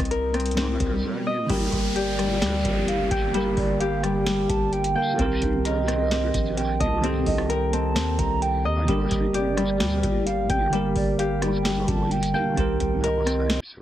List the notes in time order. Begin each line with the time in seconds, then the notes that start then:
Already playing: C4 A#4 D#5, swell
0.00 C2, kick
0.05 closed hi-hat
0.11 A#4, closed hi-hat
0.34 C4, cross-stick, closed hi-hat
0.40 closed hi-hat
0.46 closed hi-hat
0.51 closed hi-hat
0.57 C4, snare, closed hi-hat
0.80 C2, kick, closed hi-hat
1.27 D#5
1.46 G1 D3 G3 A#3 G4, kick, closed hi-hat, crash, downlifter
1.52 A#4
1.72 G1, kick, closed hi-hat
1.96 G4 D5, closed hi-hat
2.18 G3, cross-stick, closed hi-hat
2.41 D2 G3, snare, closed hi-hat
2.65 G1, kick, closed hi-hat
2.88 F5, closed hi-hat
3.11 G1 G5, kick, closed hi-hat
3.31 D3 G3 A#3 G4, closed hi-hat
3.37 A#4
3.57 G1 D5, kick, open hi-hat
3.80 G4 F5, closed hi-hat
4.03 G3 G5, cross-stick, closed hi-hat
4.26 G3, snare, closed hi-hat
4.49 G1 A5, kick, closed hi-hat
4.73 G5, closed hi-hat
4.84 closed hi-hat
4.95 D3 A#3 G4 A#4 F5 G5
5.16 C2 D#3 C4 G4, kick, closed hi-hat
5.22 A#4
5.42 C2, kick, closed hi-hat
5.65 A#4 D#5, closed hi-hat
5.87 C4, cross-stick, closed hi-hat
6.11 C4, snare, closed hi-hat
6.34 A#1, kick, closed hi-hat
6.57 G5, closed hi-hat
6.80 C2 D#5 A5, kick, closed hi-hat
7.01 D#3 C4 G4, closed hi-hat
7.06 A4
7.26 C2 D#5, kick, open hi-hat
7.38 cross-stick
7.49 A#4 G5, closed hi-hat
7.73 C4 A5, closed hi-hat
7.95 D#2 C4, snare, closed hi-hat
8.19 C2 A#5, kick, closed hi-hat
8.42 G5, closed hi-hat
8.65 D#2 D#5
8.85 G1 D3 G3 A#3 G4, kick, closed hi-hat
8.91 A#4
9.11 G1, kick, closed hi-hat
9.34 G4 D5, closed hi-hat
9.57 G3, cross-stick, closed hi-hat
9.80 D2 G3, snare, closed hi-hat
10.03 G1, kick, closed hi-hat
10.26 F5, closed hi-hat
10.49 G1 G5, kick, closed hi-hat
10.70 D3 G3 A#3 G4, closed hi-hat
10.76 A#4
10.96 G1 D5, kick, open hi-hat
11.19 G4 F5, closed hi-hat
11.42 G3 G5, cross-stick, closed hi-hat
11.65 G3, snare, closed hi-hat
11.88 G1 A5, kick, closed hi-hat
12.11 G5, closed hi-hat
12.23 closed hi-hat
12.33 D3 A#3 G4 A#4 F5 G5
12.54 C2 D#3 C4 G4, kick, closed hi-hat
12.60 A#4
12.80 C2, kick, closed hi-hat
13.03 A#4 D#5, closed hi-hat
13.26 C4, cross-stick, closed hi-hat
13.50 C4, snare, closed hi-hat